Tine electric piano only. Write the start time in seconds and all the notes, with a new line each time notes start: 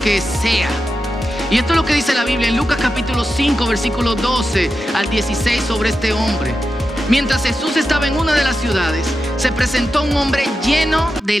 Already playing: A#3 D#4 F#4 G#4 C#5
0.31 A#3 D#4 F#4
0.36 G#4 C5
0.83 A#3 D#4 F#4
0.88 G#4 C#5
1.71 A#3 D#4 F#4
1.76 G#4 C#5
2.23 A#3 D#4 F#4
2.28 G#4 C#5
3.10 A#3 D#4 F#4
3.15 G#4 C5
3.62 A#3 D#4 F#4
3.68 G#4 C#5
4.50 A#3 C#4 D#4
4.55 G#4 C5
5.02 A#3 C#4 D#4
5.07 G#4 C5
5.89 A#3 C#4 D#4
5.94 G#4 A#4
6.42 A#3 C#4 D#4
6.47 G#4 C5
7.29 A#3 C#4 D#4
7.34 G#4 C5
7.81 A#3 C#4 D#4
7.86 G#4 C5
8.68 A#3 C#4 D#4
8.74 G#4 A#4
9.21 A#3 C#4 D#4
9.26 G#4 C5
10.08 A#3 D#4 F#4
10.13 G#4 C#5
10.60 A#3 D#4 F#4
10.65 G#4 C#5